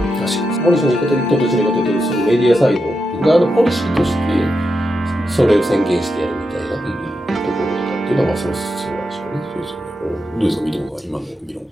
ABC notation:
X:1
M:4/4
L:1/16
Q:"Swing 16ths" 1/4=66
K:Gm
V:1 name="Analog synth pad"
[B,Fa]16 | z16 | z16 |]
V:2 name="Clean electric guitar"
G,2 B,2 F2 A2 E F3 A4 | z16 | z16 |]
V:3 name="Grand piano"
[G,B,DFA]12- [G,B,DFA]2 [G,B,DFA]2 | [F,,A,CDFc]8 [B,CEFc]8 | [G,B,DFA]16 |]